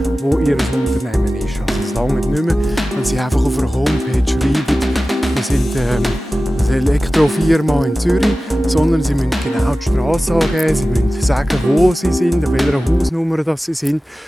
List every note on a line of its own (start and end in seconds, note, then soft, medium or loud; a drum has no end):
0.00 0.14 C4 medium
0.00 0.14 C#4 medium
0.00 0.14 A#4 medium
0.05 0.16 A#1 loud
0.05 closed hi-hat medium
0.18 closed hi-hat medium
0.32 0.44 A#1 loud
0.32 0.55 C4 medium
0.32 0.55 C#4 medium
0.32 0.55 A#4 medium
0.32 kick medium
0.32 closed hi-hat medium
0.46 0.57 A#1 loud
0.46 closed hi-hat medium
0.59 0.71 C2 medium
0.59 snare loud
0.59 closed hi-hat medium
0.73 0.96 C4 medium
0.73 0.96 C#4 medium
0.73 0.96 A#4 loud
0.73 closed hi-hat medium
0.86 0.98 C#2 medium
0.86 open hi-hat medium
1.00 closed hi-hat medium
1.14 1.26 F1 loud
1.14 1.44 G#3 medium
1.14 1.44 F4 medium
1.14 1.44 G4 medium
1.14 kick loud
1.14 closed hi-hat medium
1.27 closed hi-hat medium
1.41 1.53 F1 loud
1.41 closed hi-hat medium
1.55 1.66 F1 loud
1.55 closed hi-hat medium
1.68 1.80 F1 loud
1.68 1.91 G#3 medium
1.68 1.91 F4 medium
1.68 1.91 G4 medium
1.68 snare loud
1.68 closed hi-hat medium
1.82 closed hi-hat soft
1.96 2.07 F1 loud
1.96 closed hi-hat medium
2.09 2.21 F1 loud
2.09 2.32 G#3 medium
2.09 2.32 F4 medium
2.09 2.32 G4 loud
2.09 closed hi-hat medium
2.23 2.35 F1 loud
2.23 closed hi-hat medium
2.37 closed hi-hat medium
2.50 2.62 F1 loud
2.50 2.73 G#3 medium
2.50 2.73 F4 medium
2.50 2.73 G#4 loud
2.50 kick medium
2.50 closed hi-hat medium
2.64 2.76 F1 medium
2.64 closed hi-hat medium
2.77 2.89 G#1 loud
2.77 snare loud
2.77 closed hi-hat medium
2.91 3.14 G#3 medium
2.91 3.14 F4 medium
2.91 3.14 G4 loud
2.91 closed hi-hat medium
3.04 3.17 G1 medium
3.04 open hi-hat medium
3.18 closed hi-hat medium
3.32 3.44 C2 loud
3.32 3.62 C4 medium
3.32 3.62 E4 medium
3.32 3.62 G4 medium
3.32 kick loud
3.32 closed hi-hat medium
3.45 closed hi-hat medium
3.59 3.71 C2 loud
3.59 closed hi-hat medium
3.73 3.85 C2 medium
3.73 closed hi-hat soft
3.86 3.98 C2 loud
3.86 4.09 C4 medium
3.86 4.09 E4 medium
3.86 4.09 G4 medium
3.86 snare loud
3.86 closed hi-hat medium
4.00 closed hi-hat soft
4.14 4.26 C2 loud
4.14 kick loud
4.14 closed hi-hat medium
4.27 4.39 C2 loud
4.27 4.50 C4 medium
4.27 4.50 E4 medium
4.27 4.50 G4 medium
4.27 closed hi-hat medium
4.41 4.53 C2 loud
4.41 snare medium
4.41 closed hi-hat medium
4.55 snare medium
4.55 closed hi-hat medium
4.68 4.80 C2 loud
4.68 4.91 C4 medium
4.68 4.91 E4 medium
4.68 4.91 G4 loud
4.68 snare medium
4.68 closed hi-hat medium
4.82 4.94 C2 medium
4.82 snare medium
4.82 closed hi-hat medium
4.96 5.07 C2 loud
4.96 snare medium
4.96 closed hi-hat medium
5.09 5.32 C4 medium
5.09 5.32 E4 medium
5.09 5.32 G4 loud
5.09 snare medium
5.09 closed hi-hat medium
5.23 5.35 C#2 medium
5.23 snare loud
5.23 open hi-hat medium
5.37 snare medium
5.37 closed hi-hat medium
5.50 5.62 F1 loud
5.50 5.73 G#3 medium
5.50 5.73 F4 medium
5.50 5.73 G4 medium
5.50 kick loud
5.50 closed hi-hat medium
5.50 crash medium
5.77 5.89 F1 loud
5.77 closed hi-hat medium
5.91 6.03 F1 loud
5.91 6.14 G#3 medium
5.91 6.14 F4 medium
5.91 6.14 G4 medium
5.91 closed hi-hat soft
6.05 6.16 F1 loud
6.05 snare loud
6.05 closed hi-hat medium
6.32 6.44 F1 medium
6.32 6.85 G#3 medium
6.32 6.85 F4 medium
6.32 6.85 G4 medium
6.32 closed hi-hat medium
6.46 6.57 F1 loud
6.46 closed hi-hat medium
6.59 6.71 F1 loud
6.59 kick loud
6.59 closed hi-hat medium
6.86 6.98 F1 loud
6.86 kick medium
6.86 closed hi-hat medium
7.00 7.12 F1 loud
7.00 closed hi-hat medium
7.14 7.26 G#1 loud
7.14 snare loud
7.14 closed hi-hat medium
7.27 7.50 G#3 medium
7.27 7.50 F4 medium
7.27 7.50 G4 medium
7.41 7.53 G1 medium
7.41 open hi-hat medium
7.55 closed hi-hat medium
7.68 7.80 A#1 loud
7.68 7.91 C4 medium
7.68 7.91 C#4 medium
7.68 7.91 A#4 medium
7.68 closed hi-hat medium
7.96 8.07 A#1 loud
7.96 closed hi-hat medium
8.09 8.21 A#1 loud
8.09 8.32 C4 medium
8.09 8.32 C#4 medium
8.09 8.32 A#4 medium
8.09 closed hi-hat soft
8.23 8.35 A#1 loud
8.23 snare loud
8.23 closed hi-hat medium
8.50 8.62 A#1 loud
8.50 9.03 C4 medium
8.50 9.03 C#4 medium
8.50 9.03 A#4 medium
8.50 closed hi-hat medium
8.64 8.76 A#1 loud
8.64 closed hi-hat medium
8.77 8.89 A#1 loud
8.77 kick loud
8.77 closed hi-hat medium
9.05 9.16 A#1 loud
9.05 closed hi-hat medium
9.18 9.30 A#1 loud
9.18 closed hi-hat medium
9.32 9.44 C2 loud
9.32 snare loud
9.32 closed hi-hat medium
9.46 9.68 C4 medium
9.46 9.68 C#4 medium
9.46 9.68 A#4 loud
9.59 9.71 C#2 medium
9.59 kick medium
9.59 open hi-hat medium
9.73 closed hi-hat medium
9.87 9.98 F1 loud
9.87 10.09 G#3 medium
9.87 10.09 F4 medium
9.87 10.09 G4 medium
9.87 kick loud
9.87 closed hi-hat medium
10.14 10.26 F1 loud
10.14 closed hi-hat medium
10.27 10.39 F1 loud
10.27 10.50 G#3 medium
10.27 10.50 F4 medium
10.27 10.50 G4 medium
10.27 closed hi-hat soft
10.41 10.53 F1 loud
10.41 snare loud
10.41 closed hi-hat medium
10.68 10.80 F1 loud
10.68 11.21 G#3 medium
10.68 11.21 F4 medium
10.68 11.21 G4 medium
10.68 closed hi-hat medium
10.82 10.94 F1 medium
10.82 closed hi-hat medium
10.95 11.08 F1 loud
10.95 kick loud
10.95 closed hi-hat medium
11.23 11.34 F1 loud
11.23 kick loud
11.23 closed hi-hat medium
11.36 11.48 F1 loud
11.36 closed hi-hat medium
11.50 11.62 G#1 loud
11.50 snare loud
11.50 closed hi-hat medium
11.64 11.86 G#3 medium
11.64 11.86 F4 medium
11.64 11.86 G4 loud
11.77 11.89 G1 medium
11.77 open hi-hat medium
11.91 closed hi-hat medium
12.05 12.16 C2 loud
12.05 12.27 C4 medium
12.05 12.27 E4 medium
12.05 12.27 G4 loud
12.05 closed hi-hat medium
12.32 12.44 C2 loud
12.32 closed hi-hat medium
12.46 12.57 C2 loud
12.46 12.68 C4 medium
12.46 12.68 E4 medium
12.46 12.68 G4 medium
12.46 closed hi-hat soft
12.59 12.71 C2 loud
12.59 snare loud
12.59 closed hi-hat medium
12.87 12.98 C2 loud
12.87 13.09 C4 medium
12.87 13.09 E4 medium
12.87 13.09 G4 medium
12.87 kick loud
12.87 closed hi-hat medium
13.00 13.09 C2 loud
13.00 closed hi-hat medium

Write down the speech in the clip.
wo Ihr Unternehmen ist. Also es lange nicht mehr, wenn Sie einfach auf einer Homepage schreiben, wir sind ähm, eine Elektrofirma in Zürich, sondern Sie müssen genau die Straße angeben, Sie müssen sagen, wo Sie sind, an welcher Hausnummer das Sie sind